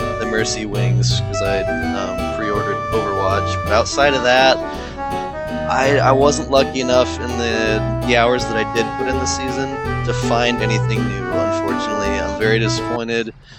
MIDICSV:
0, 0, Header, 1, 5, 480
1, 0, Start_track
1, 0, Key_signature, 2, "major"
1, 0, Tempo, 364964
1, 1424, Time_signature, 4, 2, 24, 8
1, 17049, End_track
2, 0, Start_track
2, 0, Title_t, "Accordion"
2, 0, Program_c, 0, 21
2, 0, Note_on_c, 0, 74, 93
2, 433, Note_off_c, 0, 74, 0
2, 1751, Note_on_c, 0, 76, 92
2, 2206, Note_on_c, 0, 79, 93
2, 2227, Note_off_c, 0, 76, 0
2, 2394, Note_off_c, 0, 79, 0
2, 2400, Note_on_c, 0, 78, 114
2, 2576, Note_off_c, 0, 78, 0
2, 2577, Note_on_c, 0, 75, 61
2, 2683, Note_off_c, 0, 75, 0
2, 2702, Note_on_c, 0, 76, 84
2, 3136, Note_off_c, 0, 76, 0
2, 3170, Note_on_c, 0, 74, 89
2, 5029, Note_off_c, 0, 74, 0
2, 5152, Note_on_c, 0, 64, 95
2, 5305, Note_off_c, 0, 64, 0
2, 5324, Note_on_c, 0, 62, 108
2, 5567, Note_off_c, 0, 62, 0
2, 5609, Note_on_c, 0, 66, 89
2, 5758, Note_off_c, 0, 66, 0
2, 5795, Note_on_c, 0, 64, 96
2, 6068, Note_off_c, 0, 64, 0
2, 6073, Note_on_c, 0, 62, 89
2, 6246, Note_off_c, 0, 62, 0
2, 6264, Note_on_c, 0, 59, 79
2, 6386, Note_off_c, 0, 59, 0
2, 6530, Note_on_c, 0, 61, 92
2, 6969, Note_off_c, 0, 61, 0
2, 7009, Note_on_c, 0, 63, 80
2, 7909, Note_off_c, 0, 63, 0
2, 8942, Note_on_c, 0, 64, 82
2, 9100, Note_off_c, 0, 64, 0
2, 9120, Note_on_c, 0, 64, 101
2, 9383, Note_off_c, 0, 64, 0
2, 9428, Note_on_c, 0, 62, 80
2, 9604, Note_off_c, 0, 62, 0
2, 9605, Note_on_c, 0, 66, 88
2, 9866, Note_off_c, 0, 66, 0
2, 9904, Note_on_c, 0, 64, 83
2, 10568, Note_on_c, 0, 62, 72
2, 10576, Note_off_c, 0, 64, 0
2, 10693, Note_off_c, 0, 62, 0
2, 10846, Note_on_c, 0, 61, 100
2, 12774, Note_on_c, 0, 69, 88
2, 12817, Note_off_c, 0, 61, 0
2, 12957, Note_off_c, 0, 69, 0
2, 12962, Note_on_c, 0, 67, 102
2, 13224, Note_off_c, 0, 67, 0
2, 13248, Note_on_c, 0, 71, 92
2, 13434, Note_off_c, 0, 71, 0
2, 13456, Note_on_c, 0, 69, 90
2, 13739, Note_off_c, 0, 69, 0
2, 13760, Note_on_c, 0, 69, 88
2, 13930, Note_off_c, 0, 69, 0
2, 13938, Note_on_c, 0, 71, 100
2, 14220, Note_off_c, 0, 71, 0
2, 14235, Note_on_c, 0, 69, 82
2, 14390, Note_off_c, 0, 69, 0
2, 14409, Note_on_c, 0, 67, 85
2, 14696, Note_off_c, 0, 67, 0
2, 14726, Note_on_c, 0, 66, 86
2, 14877, Note_off_c, 0, 66, 0
2, 14885, Note_on_c, 0, 64, 108
2, 15365, Note_on_c, 0, 62, 99
2, 15368, Note_off_c, 0, 64, 0
2, 16263, Note_off_c, 0, 62, 0
2, 16627, Note_on_c, 0, 64, 94
2, 17049, Note_off_c, 0, 64, 0
2, 17049, End_track
3, 0, Start_track
3, 0, Title_t, "Steel-string acoustic guitar"
3, 0, Program_c, 1, 25
3, 0, Note_on_c, 1, 54, 81
3, 0, Note_on_c, 1, 57, 84
3, 0, Note_on_c, 1, 62, 91
3, 1, Note_on_c, 1, 66, 84
3, 134, Note_off_c, 1, 54, 0
3, 135, Note_off_c, 1, 57, 0
3, 136, Note_off_c, 1, 62, 0
3, 137, Note_off_c, 1, 66, 0
3, 294, Note_on_c, 1, 66, 55
3, 308, Note_on_c, 1, 62, 57
3, 315, Note_on_c, 1, 57, 49
3, 466, Note_off_c, 1, 66, 0
3, 472, Note_off_c, 1, 62, 0
3, 476, Note_off_c, 1, 57, 0
3, 495, Note_on_c, 1, 47, 66
3, 500, Note_on_c, 1, 54, 62
3, 507, Note_on_c, 1, 62, 78
3, 508, Note_on_c, 1, 66, 77
3, 509, Note_on_c, 1, 57, 63
3, 753, Note_off_c, 1, 47, 0
3, 755, Note_off_c, 1, 54, 0
3, 758, Note_off_c, 1, 62, 0
3, 759, Note_off_c, 1, 66, 0
3, 760, Note_off_c, 1, 57, 0
3, 979, Note_on_c, 1, 47, 88
3, 979, Note_on_c, 1, 54, 90
3, 983, Note_on_c, 1, 57, 98
3, 983, Note_on_c, 1, 62, 92
3, 992, Note_on_c, 1, 66, 100
3, 1106, Note_off_c, 1, 47, 0
3, 1106, Note_off_c, 1, 54, 0
3, 1108, Note_off_c, 1, 57, 0
3, 1108, Note_off_c, 1, 62, 0
3, 1113, Note_off_c, 1, 66, 0
3, 1450, Note_on_c, 1, 55, 75
3, 1451, Note_on_c, 1, 59, 63
3, 1459, Note_on_c, 1, 64, 70
3, 1459, Note_on_c, 1, 67, 71
3, 1710, Note_off_c, 1, 55, 0
3, 1711, Note_off_c, 1, 59, 0
3, 1714, Note_off_c, 1, 67, 0
3, 1715, Note_off_c, 1, 64, 0
3, 1903, Note_on_c, 1, 55, 87
3, 1909, Note_on_c, 1, 64, 78
3, 1910, Note_on_c, 1, 59, 89
3, 1915, Note_on_c, 1, 67, 93
3, 2048, Note_off_c, 1, 55, 0
3, 2051, Note_off_c, 1, 59, 0
3, 2051, Note_off_c, 1, 64, 0
3, 2054, Note_off_c, 1, 67, 0
3, 2198, Note_on_c, 1, 67, 55
3, 2209, Note_on_c, 1, 64, 51
3, 2220, Note_on_c, 1, 59, 46
3, 2377, Note_off_c, 1, 67, 0
3, 2383, Note_off_c, 1, 64, 0
3, 2388, Note_off_c, 1, 59, 0
3, 2391, Note_on_c, 1, 55, 66
3, 2400, Note_on_c, 1, 64, 67
3, 2403, Note_on_c, 1, 59, 73
3, 2404, Note_on_c, 1, 67, 71
3, 2660, Note_off_c, 1, 55, 0
3, 2665, Note_off_c, 1, 64, 0
3, 2666, Note_off_c, 1, 59, 0
3, 2667, Note_off_c, 1, 67, 0
3, 2869, Note_on_c, 1, 55, 80
3, 2871, Note_on_c, 1, 59, 88
3, 2876, Note_on_c, 1, 64, 94
3, 2879, Note_on_c, 1, 67, 101
3, 3010, Note_off_c, 1, 55, 0
3, 3012, Note_off_c, 1, 59, 0
3, 3014, Note_off_c, 1, 64, 0
3, 3016, Note_off_c, 1, 67, 0
3, 3352, Note_on_c, 1, 55, 68
3, 3354, Note_on_c, 1, 50, 63
3, 3354, Note_on_c, 1, 62, 69
3, 3361, Note_on_c, 1, 64, 69
3, 3366, Note_on_c, 1, 69, 77
3, 3620, Note_off_c, 1, 55, 0
3, 3621, Note_off_c, 1, 50, 0
3, 3621, Note_off_c, 1, 62, 0
3, 3625, Note_off_c, 1, 64, 0
3, 3627, Note_off_c, 1, 69, 0
3, 3840, Note_on_c, 1, 50, 84
3, 3849, Note_on_c, 1, 62, 84
3, 3849, Note_on_c, 1, 64, 81
3, 3853, Note_on_c, 1, 55, 72
3, 3864, Note_on_c, 1, 69, 84
3, 3976, Note_off_c, 1, 50, 0
3, 3980, Note_off_c, 1, 62, 0
3, 3980, Note_off_c, 1, 64, 0
3, 3982, Note_off_c, 1, 55, 0
3, 3988, Note_off_c, 1, 69, 0
3, 4154, Note_on_c, 1, 69, 54
3, 4170, Note_on_c, 1, 64, 56
3, 4179, Note_on_c, 1, 62, 44
3, 4315, Note_off_c, 1, 69, 0
3, 4323, Note_off_c, 1, 64, 0
3, 4327, Note_off_c, 1, 62, 0
3, 4340, Note_on_c, 1, 50, 63
3, 4343, Note_on_c, 1, 55, 60
3, 4346, Note_on_c, 1, 64, 69
3, 4352, Note_on_c, 1, 62, 67
3, 4354, Note_on_c, 1, 69, 69
3, 4594, Note_off_c, 1, 50, 0
3, 4596, Note_off_c, 1, 55, 0
3, 4597, Note_off_c, 1, 64, 0
3, 4600, Note_off_c, 1, 62, 0
3, 4601, Note_off_c, 1, 69, 0
3, 4815, Note_on_c, 1, 50, 87
3, 4825, Note_on_c, 1, 64, 90
3, 4826, Note_on_c, 1, 55, 85
3, 4828, Note_on_c, 1, 62, 91
3, 4828, Note_on_c, 1, 69, 82
3, 4943, Note_off_c, 1, 50, 0
3, 4948, Note_off_c, 1, 55, 0
3, 4948, Note_off_c, 1, 64, 0
3, 4950, Note_off_c, 1, 62, 0
3, 4950, Note_off_c, 1, 69, 0
3, 5268, Note_on_c, 1, 50, 56
3, 5273, Note_on_c, 1, 54, 54
3, 5285, Note_on_c, 1, 57, 59
3, 5285, Note_on_c, 1, 61, 58
3, 5290, Note_on_c, 1, 66, 66
3, 5538, Note_off_c, 1, 50, 0
3, 5540, Note_off_c, 1, 54, 0
3, 5546, Note_off_c, 1, 57, 0
3, 5546, Note_off_c, 1, 61, 0
3, 5549, Note_off_c, 1, 66, 0
3, 5739, Note_on_c, 1, 50, 76
3, 5750, Note_on_c, 1, 57, 80
3, 5752, Note_on_c, 1, 54, 76
3, 5759, Note_on_c, 1, 61, 70
3, 5764, Note_on_c, 1, 66, 80
3, 5885, Note_off_c, 1, 50, 0
3, 5891, Note_off_c, 1, 57, 0
3, 5892, Note_off_c, 1, 54, 0
3, 5895, Note_off_c, 1, 61, 0
3, 5897, Note_off_c, 1, 66, 0
3, 6049, Note_on_c, 1, 66, 47
3, 6065, Note_on_c, 1, 61, 39
3, 6077, Note_on_c, 1, 57, 35
3, 6222, Note_off_c, 1, 66, 0
3, 6224, Note_off_c, 1, 57, 0
3, 6230, Note_off_c, 1, 61, 0
3, 6234, Note_on_c, 1, 50, 60
3, 6238, Note_on_c, 1, 54, 57
3, 6240, Note_on_c, 1, 57, 60
3, 6244, Note_on_c, 1, 61, 59
3, 6247, Note_on_c, 1, 66, 54
3, 6501, Note_off_c, 1, 50, 0
3, 6503, Note_off_c, 1, 54, 0
3, 6504, Note_off_c, 1, 57, 0
3, 6506, Note_off_c, 1, 61, 0
3, 6508, Note_off_c, 1, 66, 0
3, 6713, Note_on_c, 1, 50, 77
3, 6725, Note_on_c, 1, 54, 82
3, 6726, Note_on_c, 1, 66, 85
3, 6727, Note_on_c, 1, 57, 77
3, 6729, Note_on_c, 1, 61, 87
3, 6852, Note_off_c, 1, 50, 0
3, 6858, Note_off_c, 1, 54, 0
3, 6859, Note_off_c, 1, 57, 0
3, 6859, Note_off_c, 1, 66, 0
3, 6860, Note_off_c, 1, 61, 0
3, 7194, Note_on_c, 1, 51, 56
3, 7204, Note_on_c, 1, 54, 63
3, 7208, Note_on_c, 1, 59, 61
3, 7211, Note_on_c, 1, 69, 57
3, 7212, Note_on_c, 1, 63, 63
3, 7461, Note_off_c, 1, 51, 0
3, 7466, Note_off_c, 1, 54, 0
3, 7468, Note_off_c, 1, 59, 0
3, 7470, Note_off_c, 1, 63, 0
3, 7470, Note_off_c, 1, 69, 0
3, 7668, Note_on_c, 1, 51, 76
3, 7672, Note_on_c, 1, 59, 80
3, 7676, Note_on_c, 1, 54, 74
3, 7685, Note_on_c, 1, 69, 79
3, 7688, Note_on_c, 1, 63, 89
3, 7810, Note_off_c, 1, 51, 0
3, 7812, Note_off_c, 1, 59, 0
3, 7813, Note_off_c, 1, 54, 0
3, 7818, Note_off_c, 1, 69, 0
3, 7820, Note_off_c, 1, 63, 0
3, 7966, Note_on_c, 1, 69, 55
3, 7971, Note_on_c, 1, 63, 49
3, 7984, Note_on_c, 1, 59, 43
3, 8141, Note_off_c, 1, 69, 0
3, 8143, Note_off_c, 1, 63, 0
3, 8149, Note_off_c, 1, 59, 0
3, 8164, Note_on_c, 1, 51, 58
3, 8167, Note_on_c, 1, 54, 56
3, 8171, Note_on_c, 1, 59, 62
3, 8172, Note_on_c, 1, 69, 61
3, 8181, Note_on_c, 1, 63, 68
3, 8426, Note_off_c, 1, 51, 0
3, 8428, Note_off_c, 1, 54, 0
3, 8430, Note_off_c, 1, 59, 0
3, 8430, Note_off_c, 1, 69, 0
3, 8435, Note_off_c, 1, 63, 0
3, 8635, Note_on_c, 1, 54, 82
3, 8637, Note_on_c, 1, 51, 80
3, 8640, Note_on_c, 1, 59, 82
3, 8645, Note_on_c, 1, 63, 82
3, 8652, Note_on_c, 1, 69, 84
3, 8773, Note_off_c, 1, 54, 0
3, 8774, Note_off_c, 1, 51, 0
3, 8776, Note_off_c, 1, 59, 0
3, 8778, Note_off_c, 1, 63, 0
3, 8782, Note_off_c, 1, 69, 0
3, 9120, Note_on_c, 1, 52, 60
3, 9122, Note_on_c, 1, 59, 63
3, 9125, Note_on_c, 1, 62, 66
3, 9137, Note_on_c, 1, 67, 64
3, 9384, Note_off_c, 1, 52, 0
3, 9385, Note_off_c, 1, 59, 0
3, 9387, Note_off_c, 1, 62, 0
3, 9392, Note_off_c, 1, 67, 0
3, 9585, Note_on_c, 1, 52, 77
3, 9588, Note_on_c, 1, 59, 73
3, 9591, Note_on_c, 1, 62, 81
3, 9593, Note_on_c, 1, 67, 88
3, 9728, Note_off_c, 1, 52, 0
3, 9730, Note_off_c, 1, 59, 0
3, 9731, Note_off_c, 1, 62, 0
3, 9732, Note_off_c, 1, 67, 0
3, 9868, Note_on_c, 1, 67, 54
3, 9884, Note_on_c, 1, 62, 49
3, 9890, Note_on_c, 1, 59, 40
3, 10051, Note_off_c, 1, 67, 0
3, 10060, Note_off_c, 1, 62, 0
3, 10062, Note_off_c, 1, 59, 0
3, 10086, Note_on_c, 1, 59, 64
3, 10087, Note_on_c, 1, 52, 64
3, 10090, Note_on_c, 1, 62, 63
3, 10098, Note_on_c, 1, 67, 69
3, 10347, Note_off_c, 1, 52, 0
3, 10347, Note_off_c, 1, 59, 0
3, 10349, Note_off_c, 1, 62, 0
3, 10353, Note_off_c, 1, 67, 0
3, 10541, Note_on_c, 1, 52, 81
3, 10548, Note_on_c, 1, 59, 82
3, 10553, Note_on_c, 1, 62, 97
3, 10562, Note_on_c, 1, 67, 80
3, 10686, Note_off_c, 1, 52, 0
3, 10689, Note_off_c, 1, 59, 0
3, 10692, Note_off_c, 1, 62, 0
3, 10696, Note_off_c, 1, 67, 0
3, 11035, Note_on_c, 1, 49, 53
3, 11043, Note_on_c, 1, 61, 63
3, 11044, Note_on_c, 1, 52, 60
3, 11046, Note_on_c, 1, 57, 60
3, 11047, Note_on_c, 1, 67, 67
3, 11301, Note_off_c, 1, 49, 0
3, 11305, Note_off_c, 1, 61, 0
3, 11306, Note_off_c, 1, 52, 0
3, 11307, Note_off_c, 1, 57, 0
3, 11307, Note_off_c, 1, 67, 0
3, 11512, Note_on_c, 1, 49, 76
3, 11514, Note_on_c, 1, 52, 78
3, 11518, Note_on_c, 1, 61, 76
3, 11524, Note_on_c, 1, 57, 81
3, 11531, Note_on_c, 1, 67, 89
3, 11651, Note_off_c, 1, 49, 0
3, 11652, Note_off_c, 1, 52, 0
3, 11654, Note_off_c, 1, 61, 0
3, 11657, Note_off_c, 1, 57, 0
3, 11661, Note_off_c, 1, 67, 0
3, 11821, Note_on_c, 1, 67, 49
3, 11832, Note_on_c, 1, 61, 46
3, 11839, Note_on_c, 1, 57, 43
3, 11988, Note_off_c, 1, 67, 0
3, 11993, Note_off_c, 1, 61, 0
3, 11994, Note_off_c, 1, 57, 0
3, 12005, Note_on_c, 1, 49, 59
3, 12007, Note_on_c, 1, 52, 61
3, 12009, Note_on_c, 1, 57, 62
3, 12017, Note_on_c, 1, 67, 63
3, 12018, Note_on_c, 1, 61, 69
3, 12266, Note_off_c, 1, 49, 0
3, 12267, Note_off_c, 1, 52, 0
3, 12268, Note_off_c, 1, 57, 0
3, 12272, Note_off_c, 1, 67, 0
3, 12273, Note_off_c, 1, 61, 0
3, 12464, Note_on_c, 1, 49, 77
3, 12465, Note_on_c, 1, 52, 69
3, 12466, Note_on_c, 1, 57, 70
3, 12474, Note_on_c, 1, 61, 83
3, 12475, Note_on_c, 1, 67, 74
3, 12607, Note_off_c, 1, 49, 0
3, 12608, Note_off_c, 1, 52, 0
3, 12608, Note_off_c, 1, 57, 0
3, 12612, Note_off_c, 1, 61, 0
3, 12613, Note_off_c, 1, 67, 0
3, 12953, Note_on_c, 1, 59, 55
3, 12956, Note_on_c, 1, 52, 56
3, 12958, Note_on_c, 1, 67, 67
3, 12959, Note_on_c, 1, 62, 63
3, 13220, Note_off_c, 1, 59, 0
3, 13222, Note_off_c, 1, 52, 0
3, 13223, Note_off_c, 1, 62, 0
3, 13223, Note_off_c, 1, 67, 0
3, 13433, Note_on_c, 1, 52, 71
3, 13441, Note_on_c, 1, 59, 84
3, 13448, Note_on_c, 1, 62, 90
3, 13453, Note_on_c, 1, 67, 80
3, 13572, Note_off_c, 1, 52, 0
3, 13576, Note_off_c, 1, 59, 0
3, 13579, Note_off_c, 1, 62, 0
3, 13582, Note_off_c, 1, 67, 0
3, 13718, Note_on_c, 1, 67, 48
3, 13740, Note_on_c, 1, 62, 43
3, 13743, Note_on_c, 1, 59, 42
3, 13896, Note_off_c, 1, 67, 0
3, 13907, Note_off_c, 1, 62, 0
3, 13909, Note_off_c, 1, 59, 0
3, 13916, Note_on_c, 1, 52, 65
3, 13922, Note_on_c, 1, 59, 66
3, 13923, Note_on_c, 1, 62, 59
3, 13931, Note_on_c, 1, 67, 64
3, 14182, Note_off_c, 1, 52, 0
3, 14185, Note_off_c, 1, 59, 0
3, 14185, Note_off_c, 1, 62, 0
3, 14189, Note_off_c, 1, 67, 0
3, 14403, Note_on_c, 1, 52, 86
3, 14412, Note_on_c, 1, 59, 90
3, 14415, Note_on_c, 1, 62, 86
3, 14417, Note_on_c, 1, 67, 77
3, 14537, Note_off_c, 1, 52, 0
3, 14542, Note_off_c, 1, 59, 0
3, 14543, Note_off_c, 1, 62, 0
3, 14544, Note_off_c, 1, 67, 0
3, 14878, Note_on_c, 1, 55, 55
3, 14889, Note_on_c, 1, 62, 61
3, 14890, Note_on_c, 1, 59, 62
3, 14895, Note_on_c, 1, 69, 56
3, 15143, Note_off_c, 1, 55, 0
3, 15149, Note_off_c, 1, 59, 0
3, 15149, Note_off_c, 1, 62, 0
3, 15152, Note_off_c, 1, 69, 0
3, 15360, Note_on_c, 1, 55, 75
3, 15360, Note_on_c, 1, 59, 86
3, 15361, Note_on_c, 1, 62, 76
3, 15370, Note_on_c, 1, 69, 80
3, 15496, Note_off_c, 1, 55, 0
3, 15496, Note_off_c, 1, 59, 0
3, 15496, Note_off_c, 1, 62, 0
3, 15501, Note_off_c, 1, 69, 0
3, 15643, Note_on_c, 1, 69, 48
3, 15660, Note_on_c, 1, 62, 43
3, 15669, Note_on_c, 1, 59, 38
3, 15819, Note_off_c, 1, 69, 0
3, 15826, Note_off_c, 1, 59, 0
3, 15828, Note_off_c, 1, 62, 0
3, 15839, Note_on_c, 1, 55, 62
3, 15842, Note_on_c, 1, 59, 55
3, 15849, Note_on_c, 1, 69, 70
3, 15856, Note_on_c, 1, 62, 59
3, 16104, Note_off_c, 1, 55, 0
3, 16106, Note_off_c, 1, 59, 0
3, 16110, Note_off_c, 1, 69, 0
3, 16113, Note_off_c, 1, 62, 0
3, 16316, Note_on_c, 1, 55, 77
3, 16325, Note_on_c, 1, 62, 94
3, 16328, Note_on_c, 1, 59, 87
3, 16342, Note_on_c, 1, 69, 73
3, 16455, Note_off_c, 1, 55, 0
3, 16459, Note_off_c, 1, 62, 0
3, 16460, Note_off_c, 1, 59, 0
3, 16468, Note_off_c, 1, 69, 0
3, 16786, Note_on_c, 1, 49, 55
3, 16794, Note_on_c, 1, 52, 66
3, 16794, Note_on_c, 1, 57, 59
3, 16802, Note_on_c, 1, 61, 66
3, 16808, Note_on_c, 1, 69, 73
3, 17049, Note_off_c, 1, 49, 0
3, 17049, Note_off_c, 1, 52, 0
3, 17049, Note_off_c, 1, 57, 0
3, 17049, Note_off_c, 1, 61, 0
3, 17049, Note_off_c, 1, 69, 0
3, 17049, End_track
4, 0, Start_track
4, 0, Title_t, "Upright bass"
4, 0, Program_c, 2, 32
4, 0, Note_on_c, 2, 31, 80
4, 447, Note_off_c, 2, 31, 0
4, 478, Note_on_c, 2, 33, 78
4, 937, Note_off_c, 2, 33, 0
4, 949, Note_on_c, 2, 35, 87
4, 1412, Note_off_c, 2, 35, 0
4, 1439, Note_on_c, 2, 31, 86
4, 1897, Note_off_c, 2, 31, 0
4, 1907, Note_on_c, 2, 33, 87
4, 2371, Note_off_c, 2, 33, 0
4, 2379, Note_on_c, 2, 40, 85
4, 2846, Note_off_c, 2, 40, 0
4, 2860, Note_on_c, 2, 38, 89
4, 3323, Note_off_c, 2, 38, 0
4, 3331, Note_on_c, 2, 45, 85
4, 3802, Note_off_c, 2, 45, 0
4, 3824, Note_on_c, 2, 43, 74
4, 4288, Note_off_c, 2, 43, 0
4, 4308, Note_on_c, 2, 42, 75
4, 4771, Note_off_c, 2, 42, 0
4, 4786, Note_on_c, 2, 40, 91
4, 5055, Note_off_c, 2, 40, 0
4, 5268, Note_on_c, 2, 38, 74
4, 6033, Note_off_c, 2, 38, 0
4, 6222, Note_on_c, 2, 37, 63
4, 6630, Note_off_c, 2, 37, 0
4, 6694, Note_on_c, 2, 38, 76
4, 7105, Note_off_c, 2, 38, 0
4, 7170, Note_on_c, 2, 39, 78
4, 7559, Note_off_c, 2, 39, 0
4, 7655, Note_on_c, 2, 35, 67
4, 8066, Note_off_c, 2, 35, 0
4, 8139, Note_on_c, 2, 37, 79
4, 8548, Note_off_c, 2, 37, 0
4, 8618, Note_on_c, 2, 39, 76
4, 9028, Note_off_c, 2, 39, 0
4, 9091, Note_on_c, 2, 40, 83
4, 9863, Note_off_c, 2, 40, 0
4, 10051, Note_on_c, 2, 35, 71
4, 10823, Note_off_c, 2, 35, 0
4, 11014, Note_on_c, 2, 33, 82
4, 11785, Note_off_c, 2, 33, 0
4, 11988, Note_on_c, 2, 40, 72
4, 12753, Note_off_c, 2, 40, 0
4, 12941, Note_on_c, 2, 28, 86
4, 13709, Note_off_c, 2, 28, 0
4, 13892, Note_on_c, 2, 35, 77
4, 14664, Note_off_c, 2, 35, 0
4, 14866, Note_on_c, 2, 31, 78
4, 15633, Note_off_c, 2, 31, 0
4, 15826, Note_on_c, 2, 37, 66
4, 16233, Note_off_c, 2, 37, 0
4, 16304, Note_on_c, 2, 35, 70
4, 16713, Note_off_c, 2, 35, 0
4, 16778, Note_on_c, 2, 33, 75
4, 17049, Note_off_c, 2, 33, 0
4, 17049, End_track
5, 0, Start_track
5, 0, Title_t, "Muted upright bass strokes"
5, 5071, Note_on_c, 9, 29, 39
5, 5203, Note_off_c, 9, 29, 0
5, 17049, End_track
0, 0, End_of_file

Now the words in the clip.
the Mercy wings because I um, pre-ordered Overwatch, but outside of that. I, I wasn't lucky enough in the the hours that I did put in the season to find anything new. Unfortunately, I'm very disappointed.